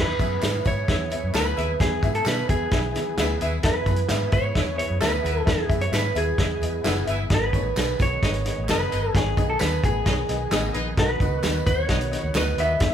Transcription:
Already playing: E2 E3 B3 E4 G#4 E5
0.01 B4
0.19 F#2 B3 E4 G#4 E5, kick, closed hi-hat, tambourine
0.42 G#2 B3 E4 G#4 E5, snare, clap, closed hi-hat, tambourine
0.65 G#2 B3 E4 G#4 C#5 E5, kick, closed hi-hat, tambourine
0.88 E2 B3 E4 G#4 B4 E5, kick, snare, closed hi-hat, tambourine
1.10 B3 E4 G#4 E5, closed hi-hat, tambourine
1.23 F#2
1.33 D2 B3 E4 G#4 B4 E5, snare, clap, closed hi-hat, tambourine
1.57 D#2 B3 E4 G#4 B4 E5, closed hi-hat, tambourine
1.79 E2 E3 B3 E4 G#4 E5, kick, snare, closed hi-hat, tambourine
2.02 G#2 B3 E4 G#4 E5, kick, closed hi-hat, tambourine
2.15 A4, closed hi-hat
2.25 B2 B3 E4 G#4 B4 E5, snare, clap, closed hi-hat, tambourine
2.49 E2 B3 E4 G#4 E5, kick, closed hi-hat, tambourine
2.71 B1 B3 E4 G#4 B4 E5, kick, snare, closed hi-hat, tambourine
2.95 E3 B3 E4 G#4 E5, snare, closed hi-hat, tambourine
3.17 D2 B3 E4 G#4 B4 E5, snare, clap, closed hi-hat, tambourine
3.41 D#2 B3 E4 G#4 B4 E5, closed hi-hat, tambourine
3.63 E2 E3 B3 E4 G#4 B4 E5, kick, snare, closed hi-hat, tambourine
3.86 F#2 B3 E4 G#4 B4, kick, closed hi-hat, tambourine
3.96 closed hi-hat
4.09 G#2 B3 E4 G#4 E5, snare, clap, closed hi-hat, tambourine
4.32 G#2 B3 E4 G#4 C#5 E5, kick, closed hi-hat, tambourine
4.55 E2 B3 E4 G#4 B4 E5, kick, snare, closed hi-hat, tambourine
4.77 B3 E4 G#4 C#5 E5, closed hi-hat
4.90 F#2
5.01 D2 B3 E4 G#4 B4 E5, snare, clap, closed hi-hat, tambourine
5.22 D#2 B3 E4 G#4 B4 E5 F#5, closed hi-hat, tambourine
5.45 E2 E3 B3 E4 G#4 E5, kick, snare, closed hi-hat, tambourine
5.69 F#2 B3 E4 G#4 E5, kick, closed hi-hat, tambourine
5.81 C#5, closed hi-hat
5.92 G#2 B3 E4 G#4 B4 E5, snare, clap, closed hi-hat, tambourine
6.15 D#2 B3 E4 G#4 E5, closed hi-hat, tambourine
6.38 E2 B3 E4 G#4 B4 D#5 E5, kick, snare, closed hi-hat, tambourine
6.61 E2 B3 E4 G#4 D#5, closed hi-hat, tambourine
6.84 F#1 B3 E4 G#4 B4 E5 F#5, snare, clap, closed hi-hat, tambourine
7.07 G1 B3 E4 G#4 B4 E5, closed hi-hat, tambourine
7.30 G#1 G#2 D#3 B3 D#4 G#4 D#5, kick, snare, closed hi-hat, tambourine
7.34 B4
7.53 A1 B3 D#4 G#4 C#5, kick, closed hi-hat, tambourine
7.76 B1 B3 D#4 G#4 B4, snare, clap, closed hi-hat, tambourine
7.99 B1 B3 D#4 G#4 C#5, kick, closed hi-hat, tambourine
8.22 G#1 B3 D#4 G#4 B4 D#5, kick, snare, closed hi-hat, tambourine
8.34 closed hi-hat
8.45 B3 D#4 G#4 D#5, snare, closed hi-hat, tambourine
8.58 A1
8.69 F#1 B3 D#4 G#4 B4 D#5, snare, clap, closed hi-hat, tambourine
8.91 G1 B3 D#4 G#4 B4 D#5, closed hi-hat, tambourine
9.15 G#1 G#2 B3 D#4 G#4 C#5, kick, snare, closed hi-hat, tambourine
9.37 B1 B3 D#4 G#4 D#5, kick, closed hi-hat, tambourine
9.50 A4
9.60 D#2 B3 D#4 G#4 B4, snare, clap, closed hi-hat, tambourine
9.83 A1 B3 D#4 G#4 F#5, kick, closed hi-hat, tambourine
10.06 B1 B3 D#4 G#4 B4 C#5 D#5, kick, snare, closed hi-hat, tambourine
10.29 B1 B3 D#4 G#4 D#5, snare, closed hi-hat, tambourine
10.51 A1 B3 D#4 G#4 B4 D#5, snare, clap, closed hi-hat, tambourine
10.74 A#1 B3 D#4 G#4 B4 D#5, closed hi-hat, tambourine
10.97 B1 B2 B3 D#4 F#4 B4 D#5, kick, snare, closed hi-hat
11.20 C#2 B3 D#4 F#4 D#5, kick, closed hi-hat, tambourine
11.43 D#2 B3 D#4 F#4 D#5, snare, clap, closed hi-hat, tambourine
11.66 D#2 B3 D#4 F#4 C#5 D#5, kick, closed hi-hat, tambourine
11.89 B1 B3 D#4 F#4 B4 D#5, kick, snare, closed hi-hat, tambourine
12.01 closed hi-hat
12.12 B3 D#4 F#4 D#5, snare, closed hi-hat, tambourine
12.24 D#2
12.35 D2 B3 D#4 F#4 B4 D#5, snare, clap, closed hi-hat, tambourine
12.57 D#2 B3 D#4 F#4 B4 D#5 E5, closed hi-hat, tambourine
12.80 E2 E3 B3 E4 G#4 E5, kick, snare, closed hi-hat

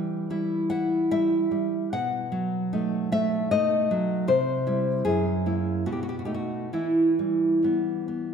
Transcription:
Already playing: E3 G3 G5
0.30 G3 E4
0.70 E4 F#5
1.11 G3 E4 E5
1.51 G3
1.93 B2 F#5
2.32 F#3
2.73 A3 D#4
3.12 A3 E5
3.51 A3 D#4 D#5
3.91 F#3
4.28 C3 C5
4.67 G3 E4
5.05 F#2 G#4
5.46 A#3 E4
5.86 B2 F#4
5.92 G4
6.03 F#4
6.09 G4
6.19 F#4
6.25 A3 D#4 G4
6.34 F#4
6.73 E3 E4
7.19 G3
7.63 G3 B3
8.08 B3

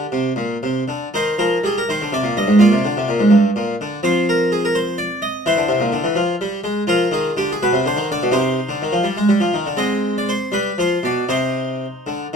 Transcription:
Already playing: G4
0.12 C3
0.36 A#2
0.63 C3
0.88 D3
1.14 D#3 D#4 C5
1.39 F3 A#4
1.64 G3 G#4
1.78 A#4
1.89 D#3 C5
2.02 D3
2.13 C3 D5
2.23 A#2
2.37 G2 D#5
2.47 G#2
2.59 A#2 F4 D5
2.72 C3
2.85 D3
2.97 C3
3.09 A#2
3.20 G#2
3.31 G2
3.56 A#2
3.81 D3
4.03 F3 C4 C5
4.29 A#4
4.52 G#4
4.65 A#4
4.75 C5
4.98 D5
5.22 D#5
5.46 E3 E4 C5
5.57 D3
5.68 C3
5.80 A#2
5.92 D3
6.04 E3
6.15 F3
6.41 G3
6.64 G#3
6.87 F3 F4 A#4
7.11 D#3 G#4
7.37 D3 G4
7.52 G#4
7.63 B2 B4
7.73 C3
7.86 D3 C5
7.97 D#3
8.11 D3 D5
8.23 B2
8.32 C3 D#4 C5
8.69 D3
8.82 D#3
8.92 F3
9.04 G3
9.17 G#3
9.29 G3
9.40 F3
9.54 D#3
9.66 D3
9.77 G#3 C4 D#5
10.18 D5
10.29 C5
10.52 G3 B4
10.78 F3 C5
11.03 B2 D5
11.29 C3 D#4 C5
12.06 D3

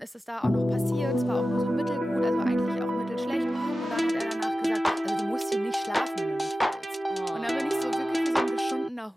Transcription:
0.43 B2 G3
0.48 G3 B3 E4 B4
0.54 B4
0.70 E4
0.92 B5
1.14 B3
1.36 E4
1.58 B5
2.02 E4
2.23 B5, riser
2.46 B3
2.68 E4
2.89 B5
3.33 E4
3.55 B5
3.99 E4, closed hi-hat
4.09 closed hi-hat
4.20 G4, closed hi-hat
4.31 closed hi-hat
4.42 G5, closed hi-hat
4.64 E4, closed hi-hat
4.75 closed hi-hat
4.86 G4, clap, closed hi-hat
4.97 closed hi-hat
5.08 G5, closed hi-hat
5.19 closed hi-hat
5.41 closed hi-hat
5.52 G4, closed hi-hat
5.74 G5, closed hi-hat
5.85 closed hi-hat
5.95 E4, clap, closed hi-hat
6.06 closed hi-hat
6.18 G4, closed hi-hat
6.40 G5, open hi-hat
6.51 closed hi-hat
6.61 clap, closed hi-hat
6.72 closed hi-hat
6.83 G4, closed hi-hat
6.94 closed hi-hat
7.05 G5
7.16 closed hi-hat
7.27 closed hi-hat
7.49 E4, closed hi-hat
7.60 closed hi-hat
7.71 G4, closed hi-hat
7.82 closed hi-hat
7.93 G5, closed hi-hat
8.14 E4, closed hi-hat
8.26 closed hi-hat
8.36 G4, clap, closed hi-hat
8.48 closed hi-hat
8.58 G5, closed hi-hat
8.69 closed hi-hat

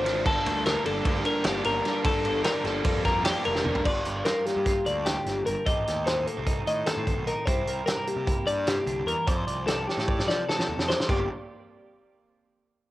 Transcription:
Already playing: G#1 C5
0.04 D3 F3 A3 D4, snare, ride
0.24 G1 G2 D3 G3 A#3 D4 A4, kick, crash
0.44 D2 G3 A#3 D4, ride
0.65 D3 G3 A#3 D4 A#4, snare, ride
0.85 G1 G3 A#3 D4 A4, ride
1.05 D2 G2 D3 G3 A#3 D4, kick, ride
1.25 G3 A#3 D4 A#4, ride
1.44 G1 D3 G3 A#3 D4 G4, snare, ride
1.64 G1 A#4, ride
1.85 G2 D3 G3 A#3 D4, snare, ride
2.04 D2 G2 D3 G3 A#3 D4 A4, kick, ride
2.25 G1 A#3 D4, ride
2.29 G3
2.44 D3 G3 A#3 D4 A#4, snare, ride
2.64 G1 G3 A#3 D4 A4, snare, ride
2.84 F2 G2 D3 G3 A#3 D4, kick, ride
3.04 G3 A#3 D4 A#4, kick, snare, ride
3.24 D3 G3 A#3 D4 G4, snare, ride
3.45 F1 A#4, ride
3.56 snare
3.65 G2 D3 G3 A#3 D4, mid tom
3.75 floor tom
3.85 G1 G2 F4 D5, kick, crash
4.05 G1 G4, closed hi-hat
4.16 A#4
4.25 G3 F4 A#4, snare, closed hi-hat
4.46 A#3 G4, snare, closed hi-hat
4.56 G2
4.66 F4, kick, snare, closed hi-hat
4.85 D2 D3 D5, closed hi-hat
5.06 G4, snare, closed hi-hat
5.26 G1, snare, closed hi-hat
5.46 G1 G2 A#4, closed hi-hat
5.65 A1 A2 A3 C4 D#4 G4 D#5, kick, closed hi-hat
5.86 D#2 G4, snare, closed hi-hat
6.04 A3 D#4 C5, snare, closed hi-hat
6.26 A#3 A4, closed hi-hat
6.37 C2 C4
6.46 D#4, kick, closed hi-hat
6.66 A2 D#3 D#5, closed hi-hat
6.86 A#3 A4, snare, closed hi-hat
6.97 A2 C4
7.07 G1, kick, closed hi-hat
7.15 B1
7.27 A2 D#4 A#4, closed hi-hat
7.46 C2 C3 E4 C5, kick, closed hi-hat
7.64 C2 A#4, closed hi-hat
7.86 G3 D4 A#4, snare, closed hi-hat
7.96 E4
8.06 A#3 G4, closed hi-hat
8.16 C3
8.27 E4, kick, closed hi-hat
8.45 G2 D5, closed hi-hat
8.66 C3 G4, snare, closed hi-hat
8.86 C2 D3, closed hi-hat
9.06 E2 E3 A#4, closed hi-hat
9.27 F2 F3 C5 D5, kick, closed hi-hat
9.46 C2 D5, closed hi-hat
9.67 F4 A4 D5, snare, closed hi-hat
9.87 G4 A4, snare
9.97 A2, snare
10.08 D5, kick
10.19 snare
10.27 C3 F3 D5, snare
10.49 A4, snare
10.59 F3, snare
10.68 D#2
10.77 F2, snare
10.88 F3 C5 D5, snare
11.00 snare
11.09 G1 G2 A#3 F4 G4 D5, kick, crash

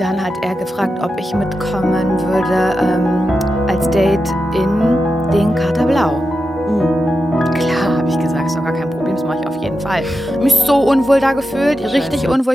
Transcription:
Already playing: B2 F#3 B3 B4 F#5 G#5 B5
0.04 G#5
0.30 B5
0.55 B4
0.82 F#3 B3 F#5
1.09 G#5
1.32 G#1 F#5
1.59 B4
1.83 F#3 B3 D#4 F#5
2.09 G#5
2.33 F#5 B5
2.40 D#6 G#6
2.57 B4
2.81 F#3 B3 D#4 F#5
3.05 G#5
3.29 C#2 E5
3.55 B4
3.80 E3 B3 E5
4.05 G#5
4.29 B5
4.55 B4
4.80 E3 B3 E5
5.05 G#5
5.29 E2 D#5
5.55 B4
5.79 E3 B3 D#4 D#5
6.06 G#5
6.31 B5
6.56 B4
6.80 E3 B3 D#4 D#5
7.07 G#5
7.32 B2 D#5 E5 B5
7.38 D#6 G#6
7.59 B4
7.85 E3 B3 D#4 D#5
8.13 G#5
8.39 B5
8.67 B4
9.00 E3 B3 D#4 D#5
9.32 G#5
9.63 G#1 C#5
9.98 A#4
10.28 F#3 A#3 C#4 C#5
10.60 F#5
10.90 A#5
11.20 A#4
11.52 F#3 A#3 C#4 C#5
11.83 F#5
12.12 D#2 C#5

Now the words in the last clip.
dann hat er gefragt, ob ich mitkommen würde ähm, als Date in den Kater Blau. Klar, habe ich gesagt, ist doch gar kein Problem, das mache ich auf jeden Fall. Mich so unwohl da gefühlt, richtig Scheiße. unwohl.